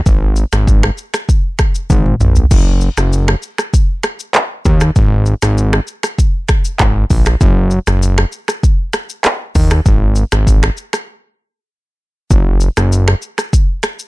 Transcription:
0.06 analog synth bass G#1, kick, shaker
0.36 shaker
0.52 analog synth bass G#1, finger snap, cross-stick, shaker
0.67 kick, shaker
0.83 finger snap, cross-stick
0.98 shaker
1.14 finger snap, cross-stick, shaker
1.29 kick, shaker
1.59 finger snap, kick, cross-stick, shaker
1.75 shaker
1.90 analog synth bass G#1, kick, high tom, shaker
2.06 mid tom
2.20 analog synth bass A#1, mid tom, shaker
2.36 floor tom, shaker
2.51 analog synth bass F#1, kick, crash, shaker
2.81 shaker
2.97 analog synth bass F#1, finger snap, cross-stick, shaker
3.13 shaker
3.28 finger snap, cross-stick
3.43 shaker
3.58 finger snap, cross-stick, shaker
3.74 kick, shaker
4.03 finger snap, cross-stick, shaker
4.20 shaker
4.34 finger snap, cross-stick, clap, shaker
4.65 analog synth bass D#2, kick, shaker
4.80 finger snap, cross-stick, shaker
4.96 analog synth bass G#1, kick, shaker
5.26 shaker
5.42 analog synth bass G#1, finger snap, cross-stick, shaker
5.58 shaker
5.73 finger snap, cross-stick
5.87 shaker
6.03 finger snap, cross-stick, shaker
6.18 kick, shaker
6.49 finger snap, kick, cross-stick, shaker
6.65 shaker
6.79 analog synth bass G#1, finger snap, kick, cross-stick, clap, shaker
7.10 analog synth bass A#1, kick, open hi-hat, shaker
7.25 finger snap, cross-stick, shaker
7.41 analog synth bass F#1, kick, shaker
7.71 shaker
7.87 analog synth bass F#1, finger snap, cross-stick, shaker
8.03 shaker
8.18 finger snap, cross-stick
8.32 shaker
8.48 finger snap, cross-stick, shaker
8.63 kick, shaker
8.93 finger snap, cross-stick, shaker
9.10 shaker
9.24 finger snap, cross-stick, clap, shaker
9.55 analog synth bass D#2, kick, open hi-hat, shaker
9.70 finger snap, cross-stick, shaker
9.86 analog synth bass G#1, kick, shaker
10.16 shaker
10.32 analog synth bass G#1, finger snap, cross-stick, shaker
10.47 kick, shaker
10.63 finger snap, cross-stick
10.77 shaker
10.93 finger snap, cross-stick, shaker
12.31 analog synth bass F#1, kick, shaker
12.60 shaker
12.77 analog synth bass F#1, finger snap, cross-stick, shaker
12.92 shaker
13.08 finger snap, cross-stick
13.22 shaker
13.38 finger snap, cross-stick, shaker
13.53 kick, shaker
13.83 finger snap, cross-stick, shaker
13.99 shaker

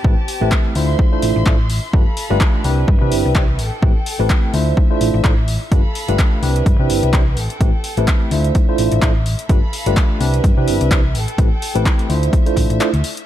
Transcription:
Already playing: violin section C4 G4 A5
0.04 fingered electric bass A1, tine electric piano A3 C4 E4 G4 B4, kick
0.28 open hi-hat
0.41 fingered electric bass A1, tine electric piano A3 C4 E4 G4 B4
0.52 kick, clap
0.75 fingered electric bass D2, tine electric piano A3 D4 E4 F4 C5, violin section E5 C6, open hi-hat
0.99 kick
1.12 tine electric piano A3 D4 E4 F4 C5
1.22 fingered electric bass A1, open hi-hat
1.36 fingered electric bass A1
1.46 tine electric piano A3 D4 E4 F4 C5, kick, clap
1.70 open hi-hat
1.93 fingered electric bass G1, tine electric piano A3 D4 F4 G4 B4, violin section A4 F5 B5, kick
2.17 open hi-hat
2.30 fingered electric bass G1, tine electric piano A3 D4 F4 G4 B4
2.41 kick, clap
2.64 fingered electric bass C2, tine electric piano C4 D4 E4 G4 B4, violin section B4 E5, open hi-hat
2.88 fingered electric bass G2, kick
3.01 fingered electric bass C3, tine electric piano C4 D4 E4 G4 B4
3.12 fingered electric bass G1, open hi-hat
3.25 fingered electric bass C2
3.35 tine electric piano C4 D4 E4 G4 B4, kick, clap
3.59 fingered electric bass A1, violin section A4 G5, open hi-hat
3.82 fingered electric bass A1, tine electric piano A3 C4 E4 G4 B4, kick
4.06 open hi-hat
4.19 fingered electric bass A1, tine electric piano A3 C4 E4 G4 B4
4.30 kick, clap
4.53 fingered electric bass D2, tine electric piano A3 D4 E4 F4 C5, violin section E5, open hi-hat
4.77 kick
4.90 tine electric piano A3 D4 E4 F4 C5
5.01 fingered electric bass A1, open hi-hat
5.14 fingered electric bass A1
5.24 tine electric piano A3 D4 E4 F4 C5, kick, clap
5.48 open hi-hat
5.71 fingered electric bass G1, tine electric piano A3 D4 F4 G4 B4, violin section A4 F5 B5, kick, closed hi-hat
5.95 open hi-hat
6.08 fingered electric bass G1, tine electric piano A3 D4 F4 G4 B4, closed hi-hat
6.19 kick, clap, closed hi-hat
6.42 fingered electric bass C2, tine electric piano C4 D4 E4 G4 B4, violin section B4 E5, open hi-hat
6.56 closed hi-hat
6.66 fingered electric bass G2, kick, closed hi-hat
6.79 fingered electric bass C3, tine electric piano C4 D4 E4 G4 B4
6.90 fingered electric bass G1, open hi-hat
7.03 fingered electric bass C2, closed hi-hat
7.13 tine electric piano C4 D4 E4 G4 B4, kick, clap, closed hi-hat
7.37 fingered electric bass A1, violin section A4 G5, open hi-hat
7.50 closed hi-hat
7.61 fingered electric bass A1, tine electric piano A3 C4 E4 G4 B4, kick, closed hi-hat
7.84 open hi-hat
7.97 fingered electric bass A1, tine electric piano A3 C4 E4 G4 B4, closed hi-hat
8.08 kick, clap, closed hi-hat
8.31 fingered electric bass D2, tine electric piano A3 D4 E4 F4 C5, violin section E5, open hi-hat
8.44 closed hi-hat
8.55 kick, closed hi-hat
8.68 tine electric piano A3 D4 E4 F4 C5
8.78 fingered electric bass A1, open hi-hat
8.92 fingered electric bass A1, closed hi-hat
9.02 tine electric piano A3 D4 E4 F4 C5, kick, clap, closed hi-hat
9.26 open hi-hat
9.39 closed hi-hat
9.49 fingered electric bass G1, tine electric piano A3 D4 F4 G4 B4, violin section A4 F5 B5, kick, closed hi-hat
9.73 open hi-hat
9.86 fingered electric bass G1, tine electric piano A3 D4 F4 G4 B4, closed hi-hat
9.97 kick, clap, closed hi-hat
10.20 fingered electric bass C2, tine electric piano C4 D4 E4 G4 B4, violin section B4 E5, open hi-hat
10.34 closed hi-hat
10.44 fingered electric bass G2, kick, closed hi-hat
10.57 fingered electric bass C3, tine electric piano C4 D4 E4 G4 B4
10.68 fingered electric bass G1, open hi-hat
10.81 fingered electric bass C2, closed hi-hat
10.91 tine electric piano C4 D4 E4 G4 B4, kick, clap, closed hi-hat
11.15 fingered electric bass A1, violin section A4 G5, open hi-hat
11.28 closed hi-hat
11.38 fingered electric bass A1, tine electric piano A3 C4 E4 G4 B4, kick, closed hi-hat
11.62 open hi-hat
11.75 fingered electric bass A1, tine electric piano A3 C4 E4 G4 B4, closed hi-hat
11.86 kick, clap, closed hi-hat
11.99 closed hi-hat
12.09 fingered electric bass D2, tine electric piano A3 D4 E4 F4 C5, violin section E5, open hi-hat
12.23 closed hi-hat
12.33 kick, closed hi-hat
12.46 tine electric piano A3 D4 E4 F4 C5, closed hi-hat
12.57 fingered electric bass A1, kick, open hi-hat
12.70 fingered electric bass A1, closed hi-hat
12.80 tine electric piano A3 D4 E4 F4 C5, clap, closed hi-hat
12.93 fingered electric bass D2, closed hi-hat
13.04 open hi-hat
13.17 closed hi-hat

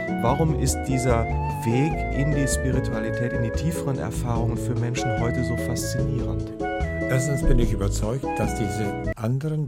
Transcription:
Already playing: nylon-string guitar B2, grand piano E4 A4 B4 F#5, flute E5
0.07 nylon-string guitar F#3 A3 E4, flute F#5, closed hi-hat
0.27 upright bass C#2, nylon-string guitar F#2, kick, cross-stick, closed hi-hat
0.48 nylon-string guitar C4 F#4 A#4, closed hi-hat
0.67 upright bass D#2, grand piano D#4 C5 F#5, flute F#5, closed hi-hat
0.89 upright bass D#2, nylon-string guitar B3 F4 A4, flute F5, kick, closed hi-hat
1.06 upright bass D2, nylon-string guitar D3, grand piano D4 A4 B4, kick, cross-stick, closed hi-hat
1.12 grand piano F5
1.28 upright bass D2, flute A5, closed hi-hat
1.49 cross-stick, closed hi-hat
1.70 nylon-string guitar B3 F4 A4, flute G#5, closed hi-hat
1.90 upright bass A1, nylon-string guitar A2, flute F5, kick, closed hi-hat
2.11 flute E5, closed hi-hat
2.31 nylon-string guitar B3 F4 A4, flute D5, cross-stick, closed hi-hat
2.52 upright bass D2, kick, closed hi-hat
2.69 upright bass A1, nylon-string guitar A3 C#4 G#4, grand piano C#4, kick, closed hi-hat
2.73 grand piano B4 G#5, nylon-string guitar B4, flute C#5
2.92 upright bass A1, cross-stick, closed hi-hat
3.14 closed hi-hat
3.34 nylon-string guitar C#4 G#4 B4, kick, closed hi-hat
3.54 upright bass E2, nylon-string guitar E3, kick, cross-stick, closed hi-hat
3.74 nylon-string guitar C#4 G#4 B4, closed hi-hat
3.95 closed hi-hat
4.15 upright bass A1, kick, closed hi-hat
4.35 upright bass A1, nylon-string guitar A3 E4 G#4 C#5, kick, cross-stick, closed hi-hat
4.55 upright bass A1, closed hi-hat
4.76 cross-stick, closed hi-hat
4.96 nylon-string guitar E4 G#4 C#5, flute F#5, kick, closed hi-hat
5.17 upright bass E2, nylon-string guitar E3, kick, closed hi-hat
5.21 flute E5
5.38 closed hi-hat
5.58 nylon-string guitar E4 G#4 C#5, cross-stick, closed hi-hat
5.78 upright bass A1, flute C#5, kick, closed hi-hat
5.98 upright bass A1, nylon-string guitar A3 E4 G#4 C#5, kick, closed hi-hat
6.18 upright bass A1, cross-stick, closed hi-hat
6.40 closed hi-hat
6.60 nylon-string guitar E4 G#4 C#5, flute F#5, kick, closed hi-hat
6.80 upright bass E2, nylon-string guitar E3, kick, cross-stick, closed hi-hat
6.84 flute E5
7.01 nylon-string guitar E4 G#4 C#5, closed hi-hat
7.21 closed hi-hat
7.41 upright bass A1, nylon-string guitar D4 E4 B4, flute C#5, kick, closed hi-hat
7.61 upright bass G#1, nylon-string guitar G#3, kick, cross-stick, closed hi-hat
7.81 upright bass G#1, closed hi-hat
8.03 cross-stick, closed hi-hat
8.23 nylon-string guitar D4 E4 B4, flute G#5, kick, closed hi-hat
8.43 upright bass B1, nylon-string guitar G#3, kick, closed hi-hat
8.47 flute F#5
8.63 closed hi-hat
8.84 nylon-string guitar D4 E4 B4, cross-stick, closed hi-hat
9.04 upright bass G#1, flute E5, kick, closed hi-hat

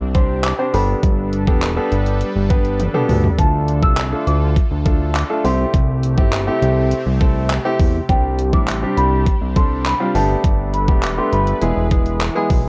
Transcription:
Already playing: analog synth pad C3 C4 D4 G4, marimba D6
0.00 analog synth bass C2
0.15 grand piano C4 D4 G4 C5, kick, closed hi-hat
0.44 marimba D6, clap, closed hi-hat
0.59 grand piano C4 D4 G4 C5
0.74 analog synth bass G1, analog synth pad G3 D4 A4 B4, grand piano B3 D4 G4 A4, marimba B5, open hi-hat
1.03 analog synth bass G1, kick, closed hi-hat
1.33 closed hi-hat
1.47 analog synth bass E1, grand piano B3 D4 G4 A4, kick
1.62 clap, closed hi-hat
1.76 grand piano B3 D4 G4 A4
1.92 analog synth bass G1, closed hi-hat
2.06 closed hi-hat
2.21 closed hi-hat
2.36 analog synth bass G1
2.50 grand piano B3 D4 G4 B4, kick, closed hi-hat
2.65 closed hi-hat
2.80 closed hi-hat, high tom
2.94 grand piano B3 D4 G4 A4, mid tom
3.09 analog synth bass D2, mid tom, open hi-hat
3.24 floor tom
3.38 analog synth bass D2, analog synth pad D3 F4 A4, grand piano A3 D4 F4 A4, marimba A5, kick, closed hi-hat
3.68 closed hi-hat
3.82 analog synth bass C2, grand piano A3 D4 F4 A4, marimba E6, kick
3.97 clap, closed hi-hat
4.12 grand piano A3 D4 F4 A4
4.27 analog synth bass D2, marimba D6, closed hi-hat
4.56 kick, closed hi-hat
4.71 analog synth bass D2
4.85 grand piano A3 D4 F4 A4, kick, closed hi-hat
5.15 marimba D6, clap, closed hi-hat
5.30 grand piano A3 D4 F4 A4
5.44 analog synth bass C2, analog synth pad C3 A3 C4 G4, grand piano A3 C4 E4 G4, marimba C6, open hi-hat
5.74 analog synth bass C2, kick, closed hi-hat
6.03 closed hi-hat
6.18 analog synth bass G1, grand piano A3 C4 E4 G4, kick
6.33 clap, closed hi-hat
6.47 grand piano A3 C4 E4 G4
6.62 analog synth bass C2, closed hi-hat
6.91 closed hi-hat
7.06 analog synth bass C2
7.21 grand piano A3 C4 E4 A4, kick, closed hi-hat
7.50 clap, closed hi-hat
7.65 grand piano A3 C4 E4 G4
7.79 analog synth bass E2, kick, open hi-hat
8.09 analog synth bass C2, grand piano G3 C4 D4 G4, analog synth pad C4 D4 G4, marimba G5, kick, closed hi-hat
8.39 closed hi-hat
8.53 analog synth bass A1, grand piano G3 C4 D4 E4, marimba D6, kick
8.68 clap, closed hi-hat
8.82 grand piano G3 C4 D4 G4
8.97 analog synth bass C2, marimba B5, closed hi-hat
9.26 kick, closed hi-hat
9.41 analog synth bass C2
9.56 grand piano G3 C4 D4 A4, marimba C6, kick, closed hi-hat
9.85 marimba B5, clap, closed hi-hat
10.00 grand piano G3 C4 D4 F4
10.15 analog synth bass G1, analog synth pad G3 A4 B4, grand piano A3 B3 D4 G4, marimba A5, open hi-hat
10.44 analog synth bass G1, kick, closed hi-hat
10.74 marimba B5, closed hi-hat
10.88 analog synth bass E1, grand piano A3 B3 D4 G4, kick
11.03 marimba D6, clap, closed hi-hat
11.17 grand piano A3 B3 D4 G4, marimba C6
11.32 analog synth bass G1, marimba B5, closed hi-hat
11.47 closed hi-hat
11.62 analog synth bass E1, analog synth pad E3 E4 G#4, grand piano G#3 B3 E4 G#4, closed hi-hat
11.77 analog synth bass E1
11.91 grand piano G#3 B3 E4 G#4, kick, closed hi-hat
12.06 closed hi-hat
12.21 clap, closed hi-hat
12.35 grand piano G#3 B3 E4 G#4
12.50 analog synth bass B1, kick, open hi-hat

